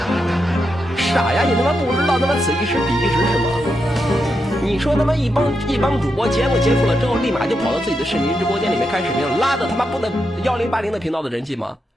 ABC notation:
X:1
M:3/4
L:1/16
Q:1/4=67
K:Fm
V:1 name="Violin section"
z4 f4 g2 a2 | b4 B6 z2 | z4 d4 c d =e2 | f8- f2 z2 |]
V:2 name="Cello section"
F2 G2 A4 F4- | F4 E4 D4 | A2 G2 F4 =E4 | A8- A2 z2 |]
V:3 name="Violin section"
z4 F4 G2 A2 | B4 B,6 z2 | z4 D4 C D =E2 | F8- F2 z2 |]
V:4 name="Viola section"
[A,C]2 [A,C]2 [A,C]2 [A,C]2 [A,C]2 [A,C]2 | [G,D]2 [G,D]2 [G,D]2 [G,D]2 [G,D]2 [G,D]2 | [F,C]2 [F,C]2 [A,D]2 [A,D]2 [B,D]2 [B,D]2 | [A,C]2 [A,C]2 [A,C]2 [A,C]2 [A,C]2 [A,C]2 |]
V:5 name="Double bass section" clef=bass
F,,4 F,,4 F,,4 | B,,,4 B,,,4 B,,,4 | A,,,4 B,,,4 C,,4 | F,,4 F,,4 F,,4 |]